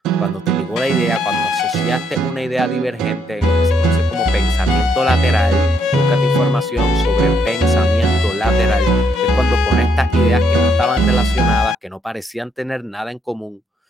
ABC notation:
X:1
M:4/4
L:1/8
Q:"Swing" 1/4=143
K:E
V:1 name="Fiddle"
z3 e2 g2 f | e2 z6 | B c2 f e2 f2 | e c2 c B3 z |
A B2 e c2 e2 | c B2 B G3 z | B c2 f e2 g2 |]
V:2 name="Steel-string acoustic guitar"
[E,F,B,EG] z [E,F,B,EG] z [E,F,B,EG] z [E,F,B,EG] z | [E,B,CG] z [E,B,CG] z [E,B,CG] z [E,B,CG] z | [E,F,B,EG] z [E,F,B,EG] z [E,F,B,EG] z [E,F,B,EG] z | [E,B,CG] z [E,B,CG] z [E,B,CG] z [E,B,CG] z |
[C,E,A,CF] z [C,E,A,CF] z [C,E,A,CF] z [C,E,A,CF] z | [B,,F,B,DF] z [B,,F,B,DF] z [B,,F,B,DF] z [B,,F,B,DF] z | [E,G,B,EG] z [E,G,B,EG] z [E,G,B,EG] z [E,G,B,EG] z |]
V:3 name="Analog synth bass" clef=bass
z8 | z8 | E,,4 B,,,4 | E,,4 C,4 |
A,,,4 E,,4 | B,,,4 C,,2 D,,2 | E,,4 B,,,4 |]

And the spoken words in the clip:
cuando te llegó la idea, cuando asociaste una idea divergente, lo que se conoce como pensamiento lateral, búscate información sobre pensamiento lateral, que es cuando con estas ideas que no estaban relacionadas, que no parecían tener nada en común,